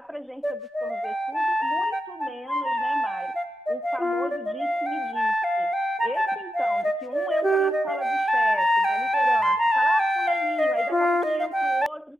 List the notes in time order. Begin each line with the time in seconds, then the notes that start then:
0.43 D5
0.74 D#5
0.90 F5
1.04 G5
1.34 A5
1.62 A#5
1.92 G5
2.20 A5
2.49 C6
2.64 A#5
2.78 A5
3.06 G5
3.35 F5
3.66 D#5
3.83 F5
4.00 F4
4.30 D5
4.45 D#5
4.59 F5
4.86 G5
5.15 A5
5.44 F5
5.73 G5
6.00 A#5
6.15 A5
6.27 G5
6.54 F5
6.84 D#5
7.13 D5
7.29 D#5
7.44 G4
7.72 D#5
7.87 F5
7.99 G5
8.28 A5
8.56 A#5
8.84 G5
9.14 A5
9.42 C6
9.58 A#5
9.72 A5
9.99 G5
10.28 F5
10.59 D#5
10.76 F5
10.91 F4
11.23 D#5
11.40 F5
11.52 G5
11.82 A5